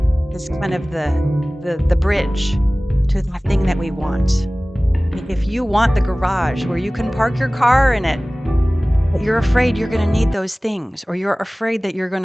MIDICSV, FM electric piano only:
0, 0, Header, 1, 2, 480
1, 0, Start_track
1, 0, Key_signature, 1, "minor"
1, 0, Tempo, 740741
1, 1882, Time_signature, 4, 2, 24, 8
1, 6699, End_track
2, 0, Start_track
2, 0, Title_t, "FM electric piano"
2, 0, Program_c, 0, 5
2, 0, Control_c, 0, 64, 127
2, 0, Note_on_c, 0, 50, 93
2, 0, Note_on_c, 0, 62, 89
2, 0, Note_on_c, 0, 64, 89
2, 0, Note_on_c, 0, 66, 90
2, 0, Note_on_c, 0, 72, 108
2, 200, Note_off_c, 0, 50, 0
2, 202, Note_off_c, 0, 62, 0
2, 205, Note_off_c, 0, 64, 0
2, 208, Note_off_c, 0, 66, 0
2, 211, Note_off_c, 0, 72, 0
2, 315, Note_on_c, 0, 50, 89
2, 320, Note_on_c, 0, 62, 75
2, 326, Note_on_c, 0, 64, 78
2, 332, Note_on_c, 0, 66, 78
2, 337, Note_on_c, 0, 72, 90
2, 553, Note_off_c, 0, 50, 0
2, 555, Note_off_c, 0, 62, 0
2, 558, Note_off_c, 0, 64, 0
2, 561, Note_off_c, 0, 66, 0
2, 564, Note_off_c, 0, 72, 0
2, 674, Note_on_c, 0, 50, 94
2, 680, Note_on_c, 0, 62, 93
2, 686, Note_on_c, 0, 64, 93
2, 692, Note_on_c, 0, 66, 91
2, 698, Note_on_c, 0, 71, 107
2, 1303, Note_off_c, 0, 50, 0
2, 1305, Note_off_c, 0, 62, 0
2, 1308, Note_off_c, 0, 64, 0
2, 1311, Note_off_c, 0, 66, 0
2, 1314, Note_off_c, 0, 71, 0
2, 1393, Note_on_c, 0, 55, 97
2, 1399, Note_on_c, 0, 62, 90
2, 1405, Note_on_c, 0, 65, 90
2, 1410, Control_c, 0, 64, 0
2, 1411, Note_on_c, 0, 69, 94
2, 1416, Note_on_c, 0, 71, 108
2, 1542, Control_c, 0, 64, 127
2, 1782, Note_off_c, 0, 55, 0
2, 1785, Note_off_c, 0, 62, 0
2, 1788, Note_off_c, 0, 65, 0
2, 1791, Note_off_c, 0, 69, 0
2, 1793, Note_off_c, 0, 71, 0
2, 1889, Control_c, 0, 64, 0
2, 2009, Control_c, 0, 64, 127
2, 2232, Note_on_c, 0, 54, 94
2, 2238, Note_on_c, 0, 61, 87
2, 2244, Note_on_c, 0, 64, 86
2, 2250, Note_on_c, 0, 68, 82
2, 2256, Note_on_c, 0, 70, 103
2, 2471, Note_off_c, 0, 54, 0
2, 2474, Note_off_c, 0, 61, 0
2, 2477, Note_off_c, 0, 64, 0
2, 2480, Note_off_c, 0, 68, 0
2, 2483, Note_off_c, 0, 70, 0
2, 2592, Note_on_c, 0, 54, 91
2, 2598, Note_on_c, 0, 61, 80
2, 2604, Note_on_c, 0, 64, 81
2, 2610, Note_on_c, 0, 68, 80
2, 2615, Note_on_c, 0, 73, 102
2, 3221, Note_off_c, 0, 54, 0
2, 3224, Note_off_c, 0, 61, 0
2, 3227, Note_off_c, 0, 64, 0
2, 3230, Note_off_c, 0, 68, 0
2, 3233, Note_off_c, 0, 73, 0
2, 3794, Note_on_c, 0, 47, 127
2, 3800, Note_on_c, 0, 59, 110
2, 3807, Note_on_c, 0, 66, 109
2, 3811, Note_on_c, 0, 69, 110
2, 3812, Control_c, 0, 64, 0
2, 3818, Note_on_c, 0, 74, 127
2, 3917, Control_c, 0, 64, 127
2, 4032, Note_off_c, 0, 47, 0
2, 4035, Note_off_c, 0, 59, 0
2, 4039, Note_off_c, 0, 66, 0
2, 4041, Note_off_c, 0, 69, 0
2, 4044, Note_off_c, 0, 74, 0
2, 4156, Note_on_c, 0, 47, 83
2, 4163, Note_on_c, 0, 59, 76
2, 4168, Note_on_c, 0, 66, 79
2, 4174, Note_on_c, 0, 69, 75
2, 4180, Note_on_c, 0, 74, 94
2, 4393, Note_off_c, 0, 47, 0
2, 4397, Note_off_c, 0, 59, 0
2, 4399, Note_off_c, 0, 66, 0
2, 4402, Note_off_c, 0, 69, 0
2, 4405, Note_off_c, 0, 74, 0
2, 4516, Note_on_c, 0, 47, 95
2, 4522, Note_on_c, 0, 59, 87
2, 4527, Note_on_c, 0, 66, 89
2, 4533, Note_on_c, 0, 69, 87
2, 4539, Note_on_c, 0, 72, 88
2, 4573, Note_off_c, 0, 72, 0
2, 4581, Note_on_c, 0, 74, 107
2, 5143, Note_off_c, 0, 47, 0
2, 5146, Note_off_c, 0, 59, 0
2, 5149, Note_off_c, 0, 66, 0
2, 5152, Note_off_c, 0, 69, 0
2, 5176, Note_off_c, 0, 74, 0
2, 5474, Note_on_c, 0, 52, 92
2, 5480, Note_on_c, 0, 59, 84
2, 5486, Note_on_c, 0, 66, 88
2, 5491, Control_c, 0, 64, 0
2, 5491, Note_on_c, 0, 67, 90
2, 5497, Note_on_c, 0, 74, 100
2, 5619, Control_c, 0, 64, 127
2, 5958, Note_off_c, 0, 52, 0
2, 5961, Note_off_c, 0, 59, 0
2, 5964, Note_off_c, 0, 66, 0
2, 5967, Note_off_c, 0, 67, 0
2, 5970, Note_off_c, 0, 74, 0
2, 6074, Note_on_c, 0, 52, 89
2, 6080, Note_on_c, 0, 59, 86
2, 6085, Note_on_c, 0, 66, 79
2, 6091, Note_on_c, 0, 67, 81
2, 6097, Note_on_c, 0, 74, 106
2, 6312, Note_off_c, 0, 52, 0
2, 6315, Note_off_c, 0, 59, 0
2, 6318, Note_off_c, 0, 66, 0
2, 6321, Note_off_c, 0, 67, 0
2, 6324, Note_off_c, 0, 74, 0
2, 6433, Note_on_c, 0, 52, 88
2, 6439, Note_on_c, 0, 59, 81
2, 6445, Note_on_c, 0, 66, 80
2, 6445, Note_on_c, 0, 76, 80
2, 6450, Note_on_c, 0, 67, 81
2, 6456, Note_on_c, 0, 74, 99
2, 6556, Note_off_c, 0, 76, 0
2, 6564, Note_on_c, 0, 79, 72
2, 6675, Note_off_c, 0, 79, 0
2, 6684, Note_off_c, 0, 66, 0
2, 6686, Note_off_c, 0, 67, 0
2, 6689, Note_off_c, 0, 74, 0
2, 6699, Note_off_c, 0, 52, 0
2, 6699, Note_off_c, 0, 59, 0
2, 6699, End_track
0, 0, End_of_file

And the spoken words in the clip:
is kind of the the the bridge to that thing that we want. If you want the garage where you can park your car in it, but you're afraid you're going to need those things, or you're afraid that you're going